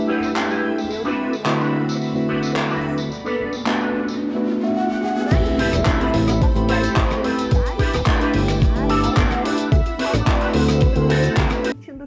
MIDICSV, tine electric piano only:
0, 0, Header, 1, 2, 480
1, 0, Start_track
1, 0, Tempo, 550459
1, 795, Time_signature, 4, 2, 24, 8
1, 10222, End_track
2, 0, Start_track
2, 0, Title_t, "Tine electric piano"
2, 0, Program_c, 0, 4
2, 0, Note_on_c, 0, 57, 85
2, 0, Note_on_c, 0, 62, 77
2, 0, Note_on_c, 0, 64, 77
2, 0, Note_on_c, 0, 67, 80
2, 0, Note_on_c, 0, 71, 94
2, 775, Note_off_c, 0, 57, 0
2, 777, Note_off_c, 0, 62, 0
2, 779, Note_off_c, 0, 64, 0
2, 781, Note_off_c, 0, 67, 0
2, 784, Note_off_c, 0, 71, 0
2, 1263, Note_on_c, 0, 50, 88
2, 1267, Note_on_c, 0, 57, 80
2, 1271, Note_on_c, 0, 60, 76
2, 1273, Note_on_c, 0, 64, 77
2, 1278, Note_on_c, 0, 66, 75
2, 1280, Note_on_c, 0, 71, 88
2, 1844, Note_off_c, 0, 50, 0
2, 1846, Note_off_c, 0, 57, 0
2, 1848, Note_off_c, 0, 60, 0
2, 1849, Note_off_c, 0, 64, 0
2, 1851, Note_off_c, 0, 66, 0
2, 1852, Note_off_c, 0, 71, 0
2, 1867, Note_on_c, 0, 50, 83
2, 1871, Note_on_c, 0, 57, 78
2, 1874, Note_on_c, 0, 60, 77
2, 1878, Note_on_c, 0, 64, 81
2, 1881, Note_on_c, 0, 66, 82
2, 1886, Note_on_c, 0, 71, 90
2, 2695, Note_off_c, 0, 50, 0
2, 2697, Note_off_c, 0, 57, 0
2, 2698, Note_off_c, 0, 60, 0
2, 2700, Note_off_c, 0, 64, 0
2, 2702, Note_off_c, 0, 66, 0
2, 2704, Note_off_c, 0, 71, 0
2, 3187, Note_on_c, 0, 57, 85
2, 3192, Note_on_c, 0, 59, 75
2, 3194, Note_on_c, 0, 62, 79
2, 3199, Note_on_c, 0, 66, 73
2, 3204, Note_on_c, 0, 71, 92
2, 3766, Note_off_c, 0, 57, 0
2, 3768, Note_off_c, 0, 59, 0
2, 3769, Note_off_c, 0, 62, 0
2, 3772, Note_off_c, 0, 66, 0
2, 3774, Note_off_c, 0, 71, 0
2, 3794, Note_on_c, 0, 57, 81
2, 3796, Note_on_c, 0, 59, 78
2, 3798, Note_on_c, 0, 62, 78
2, 3800, Note_on_c, 0, 66, 76
2, 3805, Note_on_c, 0, 71, 95
2, 4012, Note_off_c, 0, 57, 0
2, 4013, Note_off_c, 0, 59, 0
2, 4014, Note_off_c, 0, 62, 0
2, 4015, Note_off_c, 0, 66, 0
2, 4017, Note_off_c, 0, 71, 0
2, 4030, Note_on_c, 0, 57, 73
2, 4035, Note_on_c, 0, 59, 63
2, 4040, Note_on_c, 0, 62, 66
2, 4042, Note_on_c, 0, 66, 64
2, 4047, Note_on_c, 0, 76, 77
2, 4617, Note_off_c, 0, 57, 0
2, 4619, Note_off_c, 0, 59, 0
2, 4621, Note_off_c, 0, 62, 0
2, 4622, Note_off_c, 0, 66, 0
2, 4625, Note_off_c, 0, 76, 0
2, 4633, Note_on_c, 0, 57, 97
2, 4634, Note_on_c, 0, 60, 94
2, 4638, Note_on_c, 0, 64, 93
2, 4641, Note_on_c, 0, 67, 91
2, 4642, Note_on_c, 0, 71, 109
2, 5068, Note_off_c, 0, 57, 0
2, 5069, Note_off_c, 0, 60, 0
2, 5070, Note_off_c, 0, 64, 0
2, 5072, Note_off_c, 0, 67, 0
2, 5072, Note_off_c, 0, 71, 0
2, 5104, Note_on_c, 0, 57, 91
2, 5109, Note_on_c, 0, 60, 86
2, 5113, Note_on_c, 0, 64, 83
2, 5117, Note_on_c, 0, 67, 85
2, 5123, Note_on_c, 0, 83, 100
2, 5684, Note_off_c, 0, 57, 0
2, 5687, Note_off_c, 0, 60, 0
2, 5689, Note_off_c, 0, 64, 0
2, 5691, Note_off_c, 0, 67, 0
2, 5694, Note_off_c, 0, 83, 0
2, 5711, Note_on_c, 0, 57, 92
2, 5715, Note_on_c, 0, 60, 85
2, 5720, Note_on_c, 0, 64, 87
2, 5724, Note_on_c, 0, 67, 86
2, 5728, Note_on_c, 0, 83, 97
2, 6537, Note_off_c, 0, 57, 0
2, 6539, Note_off_c, 0, 60, 0
2, 6541, Note_off_c, 0, 64, 0
2, 6543, Note_off_c, 0, 67, 0
2, 6545, Note_off_c, 0, 83, 0
2, 7026, Note_on_c, 0, 57, 92
2, 7032, Note_on_c, 0, 62, 81
2, 7035, Note_on_c, 0, 64, 89
2, 7039, Note_on_c, 0, 67, 86
2, 7044, Note_on_c, 0, 71, 101
2, 7605, Note_off_c, 0, 57, 0
2, 7608, Note_off_c, 0, 62, 0
2, 7610, Note_off_c, 0, 64, 0
2, 7612, Note_off_c, 0, 67, 0
2, 7614, Note_off_c, 0, 71, 0
2, 7634, Note_on_c, 0, 57, 96
2, 7638, Note_on_c, 0, 62, 83
2, 7643, Note_on_c, 0, 64, 84
2, 7647, Note_on_c, 0, 67, 86
2, 7652, Note_on_c, 0, 71, 106
2, 8458, Note_off_c, 0, 57, 0
2, 8461, Note_off_c, 0, 62, 0
2, 8463, Note_off_c, 0, 64, 0
2, 8465, Note_off_c, 0, 67, 0
2, 8467, Note_off_c, 0, 71, 0
2, 8943, Note_on_c, 0, 57, 96
2, 8950, Note_on_c, 0, 60, 86
2, 8952, Note_on_c, 0, 64, 86
2, 8955, Note_on_c, 0, 66, 86
2, 8961, Note_on_c, 0, 71, 100
2, 9524, Note_off_c, 0, 57, 0
2, 9527, Note_off_c, 0, 60, 0
2, 9528, Note_off_c, 0, 64, 0
2, 9530, Note_off_c, 0, 66, 0
2, 9533, Note_off_c, 0, 71, 0
2, 9552, Note_on_c, 0, 57, 92
2, 9555, Note_on_c, 0, 60, 87
2, 9559, Note_on_c, 0, 64, 83
2, 9564, Note_on_c, 0, 66, 87
2, 9567, Note_on_c, 0, 69, 100
2, 10222, Note_off_c, 0, 57, 0
2, 10222, Note_off_c, 0, 60, 0
2, 10222, Note_off_c, 0, 64, 0
2, 10222, Note_off_c, 0, 66, 0
2, 10222, Note_off_c, 0, 69, 0
2, 10222, End_track
0, 0, End_of_file